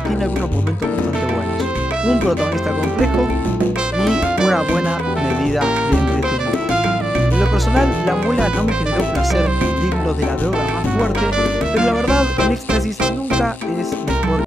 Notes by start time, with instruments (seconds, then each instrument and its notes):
Already playing: upright bass C2, tenor saxophone E3, trumpet E4
0.04 grand piano A#3 D4 E4 G4, high bongo, high timbale, long guiro
0.20 grand piano A#3 D4 E4 G4, high bongo, high conga
0.36 high bongo, high conga, high timbale, short guiro, claves
0.52 upright bass G2, high conga, short guiro
0.67 high bongo, high conga, high timbale, long guiro
0.82 upright bass G2, grand piano A#3 D4 E4 A4, high bongo, high conga, high timbale, claves
0.98 upright bass F2, high bongo, low bongo, high conga, low timbale, short guiro
1.13 tenor saxophone A3, trumpet A4, high bongo, high timbale, short guiro
1.28 grand piano A3 C4 E4 G4, high bongo, high conga, high timbale, long guiro, claves
1.44 grand piano A3 C4 E4 G4, high conga
1.60 tenor saxophone C4, trumpet C5, high bongo, high conga, high timbale, short guiro
1.75 upright bass C2, high conga, high timbale, short guiro
1.90 tenor saxophone E4, trumpet E5, high bongo, high conga, high timbale, long guiro, claves
2.05 grand piano A3 C4 E4 G4, high conga
2.21 upright bass F2, high bongo, low bongo, high conga, high timbale, low timbale, short guiro, claves
2.37 tenor saxophone D4, trumpet D5, high conga, high timbale, short guiro
2.51 grand piano A3 C4 E4 G4, tenor saxophone C4, trumpet C5, high bongo, high conga, high timbale, long guiro
2.67 grand piano A3 C4 E4 G4, high bongo, high conga
2.83 tenor saxophone G3, trumpet G4, high bongo, high conga, high timbale, short guiro, claves
2.99 upright bass C2, tenor saxophone A3, trumpet A4, high timbale, short guiro
3.14 high bongo, high conga, low timbale, long guiro
3.28 upright bass C2, grand piano A3 C4 E4 A4, high conga, claves
3.45 upright bass A#1, low bongo, low conga, low timbale, short guiro
3.60 low bongo, low conga, low timbale, short guiro
3.76 tenor saxophone C4, trumpet C5, high bongo, high conga, high timbale, long guiro, claves
3.91 tenor saxophone D4, trumpet D5, high bongo, high conga
3.98 grand piano C4 D4 E4 A4
4.07 tenor saxophone E4, trumpet E5, high bongo, high conga, high timbale, short guiro
4.13 grand piano C4 D4 E4 A4
4.22 upright bass F2, tenor saxophone F4, trumpet F5, high bongo, high conga, high timbale, short guiro
4.36 grand piano C4 D4 E4 A#4, tenor saxophone D4, trumpet D5, high bongo, high conga, low conga, high timbale, long guiro, claves
4.53 tenor saxophone C4, trumpet C5, high bongo, high conga
4.69 upright bass E2, high bongo, low bongo, high conga, high timbale, short guiro, claves
4.84 high conga, short guiro
4.99 tenor saxophone B3, trumpet B4, high bongo, high conga, high timbale, long guiro
5.06 grand piano B3 D4 F#4 G4
5.15 tenor saxophone A3, trumpet A4, high bongo, high conga
5.29 grand piano B3 D4 F#4 G4, high bongo, high conga, high timbale, short guiro, claves
5.45 upright bass A1, high bongo, high conga, short guiro
5.60 grand piano A#3 C#4 E4 G4, tenor saxophone A#3, trumpet A#4, high bongo, high conga, high timbale, long guiro
5.76 high bongo, high conga, high timbale, claves
5.92 upright bass D2, tenor saxophone G3, trumpet G4, high bongo, low bongo, high conga, low timbale, short guiro
6.07 grand piano A#3 C#4 E4 G4, high timbale, short guiro
6.23 tenor saxophone C4, trumpet C5, high bongo, high conga, high timbale, long guiro, claves
6.38 tenor saxophone D4, trumpet D5, high bongo, high conga
6.45 grand piano C4 E4 F4 A4
6.53 tenor saxophone E4, trumpet E5, high bongo, high conga, high timbale, short guiro
6.60 grand piano C4 E4 F4 A4
6.69 upright bass A1, tenor saxophone F4, trumpet F5, high bongo, high conga, high timbale, short guiro
6.84 grand piano C4 E4 F4 A4, high bongo, high conga, low conga, high timbale, long guiro, claves
7.00 tenor saxophone D4, trumpet D5, high bongo, high conga, low conga
7.15 upright bass B1, high bongo, low bongo, high conga, high timbale, low timbale, short guiro, claves
7.30 tenor saxophone B3, trumpet B4, high conga, short guiro
7.46 high bongo, high conga, high timbale, long guiro
7.52 grand piano B3 D4 F4 A4
7.61 tenor saxophone A3, trumpet A4, high bongo, high conga
7.76 grand piano B3 D4 F4 G4, high bongo, high conga, high timbale, short guiro, claves
7.92 upright bass E2, high bongo, high conga, short guiro
8.07 tenor saxophone G#3, grand piano C4 D4 G#4 B4, trumpet G#4, high bongo, high conga, high timbale, long guiro
8.22 tenor saxophone C4, trumpet C5, high bongo, high conga, high timbale, claves
8.38 upright bass A1, tenor saxophone B3, trumpet B4, high bongo, low bongo, high conga, low timbale, short guiro
8.53 grand piano C4 D4 G#4 B4, high timbale, short guiro
8.68 tenor saxophone C4, trumpet C5, high bongo, high conga, high timbale, long guiro, claves
8.84 tenor saxophone D4, trumpet D5, high bongo, high conga
8.91 grand piano C4 E4 G4 A4
9.00 tenor saxophone E4, trumpet E5, high bongo, high conga, high timbale, short guiro
9.06 grand piano C4 E4 G4 A4
9.15 upright bass C2, tenor saxophone F4, trumpet F5, high bongo, high conga, high timbale, short guiro
9.29 grand piano C4 E4 G4 C5, tenor saxophone D4, trumpet D5, high bongo, high conga, low conga, high timbale, long guiro, claves
9.46 tenor saxophone C4, trumpet C5, high bongo, high conga, low conga
9.61 upright bass D2, high bongo, low bongo, high conga, high timbale, low timbale, short guiro, claves
9.76 high conga, short guiro
9.91 tenor saxophone A3, trumpet A4, high bongo, high conga, high timbale, long guiro
9.98 grand piano C4 D#4 F#4 A4
10.07 high bongo, high conga
10.22 grand piano C4 D#4 F#4 A4, high bongo, high conga, high timbale, short guiro, claves
10.38 upright bass A1, high bongo, high conga, short guiro
10.52 tenor saxophone A3, grand piano C4 D#4 F#4 A4, trumpet A4, high bongo, high conga, high timbale, long guiro
10.69 high bongo, high conga, high timbale, claves
10.84 upright bass G1, tenor saxophone F#3, trumpet F#4, high bongo, low bongo, high conga, short guiro
10.98 grand piano C4 D#4 F#4 A4, high conga, high timbale, short guiro
11.15 tenor saxophone A#3, trumpet A#4, high bongo, high conga, high timbale, long guiro, claves
11.31 tenor saxophone D4, trumpet D5, high bongo, high conga
11.36 grand piano A#3 D4 F4 A4
11.45 high bongo, high conga, high timbale, short guiro
11.52 grand piano A#3 D4 F4 A#4
11.61 upright bass D2, tenor saxophone E4, trumpet E5, high bongo, high conga, high timbale, short guiro
11.75 grand piano A#3 D4 F4 A4, tenor saxophone F4, trumpet F5, high bongo, high conga, low conga, high timbale, long guiro, claves
11.92 tenor saxophone D4, trumpet D5, high bongo, high conga
12.08 upright bass C2, tenor saxophone C4, trumpet C5, high bongo, low bongo, high conga, high timbale, low timbale, short guiro, claves
12.23 high conga, short guiro
12.38 upright bass C2, grand piano C4 E4 G4, tenor saxophone C4, trumpet C5, low bongo, high conga, high timbale, long guiro, claves
12.69 upright bass C2, grand piano C4 E4 G4, tenor saxophone C4, trumpet C5, low bongo, high conga, high timbale, long guiro, claves
13.00 upright bass C2, grand piano C4 E4 G4, tenor saxophone C4, trumpet C5, low bongo, high conga, high timbale, long guiro, claves
13.30 upright bass C2, grand piano C4 E4 G4, tenor saxophone C4, trumpet C5, low bongo, high conga, high timbale, claves
13.61 grand piano A3 C4 E4 G4, high bongo, high conga, high timbale, long guiro, claves
13.76 grand piano A3 C4 E4 G4, high bongo, high conga
13.92 high bongo, high conga, high timbale, short guiro
14.08 upright bass C2, trumpet A#4, high bongo, high conga, high timbale, short guiro
14.23 trumpet A4, high bongo, high conga, low conga, high timbale, long guiro, claves
14.38 grand piano A3 C4 E4 A4, trumpet A#4, high bongo, high conga